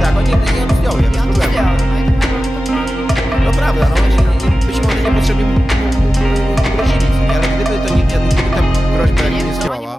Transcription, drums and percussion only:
0.04 closed hi-hat
0.26 closed hi-hat
0.33 kick, low woodblock
0.48 clap, closed hi-hat
0.69 kick, closed hi-hat, low woodblock
0.91 closed hi-hat
0.99 kick
1.14 closed hi-hat
1.35 kick, closed hi-hat
1.42 clap
1.57 low woodblock
1.79 closed hi-hat
2.08 kick
2.22 clap, closed hi-hat
2.44 closed hi-hat
2.66 closed hi-hat
2.87 closed hi-hat
3.09 kick, closed hi-hat, low woodblock
3.17 clap
3.32 low woodblock
3.53 closed hi-hat
3.82 kick, low woodblock
3.97 clap, closed hi-hat
4.18 kick, closed hi-hat, low woodblock
4.40 closed hi-hat
4.48 kick
4.61 closed hi-hat
4.83 kick, closed hi-hat
4.90 clap
5.05 low woodblock
5.27 closed hi-hat
5.56 kick
5.70 clap, closed hi-hat
5.92 closed hi-hat
6.14 closed hi-hat
6.36 closed hi-hat
6.57 kick, closed hi-hat, low woodblock
6.65 clap
6.79 low woodblock
7.00 closed hi-hat
7.29 low woodblock
7.43 clap, closed hi-hat
7.66 closed hi-hat, low woodblock
7.88 closed hi-hat
7.95 kick
8.09 closed hi-hat
8.31 kick, closed hi-hat
8.38 clap
8.53 low woodblock
8.74 closed hi-hat
9.04 kick
9.18 clap, closed hi-hat
9.40 closed hi-hat
9.61 closed hi-hat

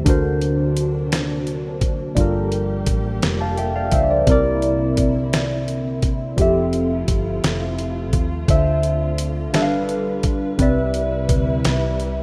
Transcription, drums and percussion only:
0.06 kick, closed hi-hat
0.41 closed hi-hat
0.77 closed hi-hat
1.12 snare, closed hi-hat
1.47 closed hi-hat
1.81 kick, closed hi-hat
2.17 kick, closed hi-hat
2.52 closed hi-hat
2.86 kick, closed hi-hat
3.22 snare, closed hi-hat
3.57 closed hi-hat
3.92 kick, closed hi-hat
4.27 kick, closed hi-hat
4.62 closed hi-hat
4.97 kick, closed hi-hat
5.33 snare, closed hi-hat
5.68 closed hi-hat
6.02 kick, closed hi-hat
6.38 kick, closed hi-hat
6.73 closed hi-hat
7.08 kick, closed hi-hat
7.44 snare, closed hi-hat
7.79 closed hi-hat
8.13 kick, closed hi-hat
8.48 kick, closed hi-hat
8.83 closed hi-hat
9.18 closed hi-hat
9.54 snare, closed hi-hat
9.89 closed hi-hat
10.23 kick, closed hi-hat
10.59 kick, closed hi-hat
10.94 closed hi-hat
11.29 kick, closed hi-hat
11.65 snare, closed hi-hat
12.00 closed hi-hat

